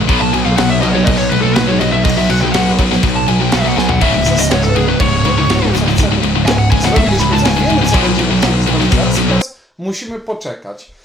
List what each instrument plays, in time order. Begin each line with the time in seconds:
0.08 picked electric bass B1, distorted electric guitar B2 F#3 B3, kick, crash
0.21 distorted electric guitar B2 F#3, lead electric guitar A5
0.33 picked electric bass B1, distorted electric guitar B2 F#3, lead electric guitar G#5, crash
0.45 distorted electric guitar B2 F#3, lead electric guitar F5
0.56 picked electric bass B1, distorted electric guitar B2 F#3, lead electric guitar F#5, snare, crash
0.70 lead electric guitar E5
0.81 distorted electric guitar B2 F#3, lead electric guitar D#5, crash
0.93 distorted electric guitar B2 F#3, lead electric guitar C#5
1.05 picked electric bass B1, distorted electric guitar B2 F#3, lead electric guitar D#5, kick, crash
1.18 lead electric guitar C#5
1.29 picked electric bass B1, distorted electric guitar B2 F#3, lead electric guitar B4, crash
1.42 distorted electric guitar B2 F#3, lead electric guitar A4
1.55 picked electric bass B1, distorted electric guitar B2 F#3, lead electric guitar B4, snare, crash
1.67 distorted electric guitar B2 F#3, lead electric guitar C#5
1.80 picked electric bass B1, distorted electric guitar B2 F#3, lead electric guitar D#5, crash
1.92 distorted electric guitar B2 F#3, lead electric guitar E5
2.04 picked electric bass B1, distorted electric guitar B2 F#3, lead electric guitar D#5, kick, crash
2.17 distorted electric guitar B2 F#3, lead electric guitar E5
2.29 picked electric bass B1, distorted electric guitar B2 F#3, lead electric guitar F#5, crash
2.41 distorted electric guitar B2 F#3, lead electric guitar G5
2.52 picked electric bass B1, distorted electric guitar B2 F#3, lead electric guitar F#5, snare, crash
2.79 distorted electric guitar B2 F#3, kick, crash
2.91 distorted electric guitar B2 F#3, snare
3.03 picked electric bass B1, distorted electric guitar B2 F#3, kick, crash
3.16 lead electric guitar A5
3.28 picked electric bass B1, distorted electric guitar B2 F#3, lead electric guitar G#5, crash
3.40 distorted electric guitar B2 F#3, lead electric guitar G5
3.52 picked electric bass B1, distorted electric guitar B2 F#3, lead electric guitar F#5, snare, crash
3.61 distorted electric guitar B2 F#3, lead electric guitar E5
3.69 lead electric guitar F#5
3.76 picked electric bass B1, distorted electric guitar B2 F#3, lead electric guitar G#5, snare
3.89 distorted electric guitar B2 F#3, lead electric guitar F#5, floor tom
4.01 picked electric bass C#1, distorted electric guitar C#2 G#2 C#3, lead electric guitar E5, kick, crash
4.14 distorted electric guitar C#2 G#2
4.26 picked electric bass C#1, distorted electric guitar C#2 G#2, crash
4.38 distorted electric guitar C#2 G#2, lead electric guitar D#5
4.51 picked electric bass C#1, distorted electric guitar C#2 G#2, lead electric guitar C#5, snare, crash
4.63 lead electric guitar A4
4.75 distorted electric guitar C#2 G#2, lead electric guitar G#4, crash
4.88 distorted electric guitar C#2 G#2, lead electric guitar B4
5.00 picked electric bass C#1, distorted electric guitar C#2 G#2, lead electric guitar C#5, kick, crash
5.24 picked electric bass C#2, distorted electric guitar C#2 G#2, crash
5.38 distorted electric guitar C#2 G#2
5.48 picked electric bass C#1, distorted electric guitar C#2 G#2, snare, crash
5.62 distorted electric guitar C#2 G#2
5.74 picked electric bass C#1, distorted electric guitar C#2 G#2, crash
5.87 distorted electric guitar C#2 G#2, snare
5.98 picked electric bass C#1, distorted electric guitar C#2 G#2, kick, crash
6.12 distorted electric guitar C#2 G#2
6.22 picked electric bass C#1, distorted electric guitar C#2 G#2, crash
6.35 distorted electric guitar C#2 G#2
6.46 picked electric bass C#1, distorted electric guitar C#2 G#2, lead electric guitar G#5, snare, crash
6.59 lead electric guitar F#5
6.71 distorted electric guitar C#2 G#2, lead electric guitar G#5, kick, crash
6.84 distorted electric guitar C#2 G#2, lead electric guitar F#5, snare
6.96 picked electric bass C#1, distorted electric guitar C#2 G#2, lead electric guitar E5, kick, crash
7.08 lead electric guitar G#5
7.20 picked electric bass C#2, distorted electric guitar C#2 G#2, lead electric guitar B5, crash
7.31 distorted electric guitar C#2 G#2, lead electric guitar A5
7.44 picked electric bass C#1, distorted electric guitar C#2 G#2, lead electric guitar G#5, snare, crash
7.57 distorted electric guitar C#2 G#2
7.69 picked electric bass C#1, distorted electric guitar C#2 G#2, crash
7.81 distorted electric guitar C#2 G#2, snare
7.93 picked electric bass B1, distorted electric guitar B2 F#3 B3, kick, crash
8.06 distorted electric guitar B2 F#3
8.18 picked electric bass B1, distorted electric guitar B2 F#3, crash
8.31 distorted electric guitar B2 F#3
8.42 picked electric bass B1, distorted electric guitar B2 F#3, snare, crash
8.67 distorted electric guitar B2 F#3, crash
8.80 distorted electric guitar B2 F#3, snare
8.92 picked electric bass B1, distorted electric guitar B2 F#3, kick, crash
9.16 picked electric bass B1, distorted electric guitar B2 F#3, crash
9.30 distorted electric guitar B2 F#3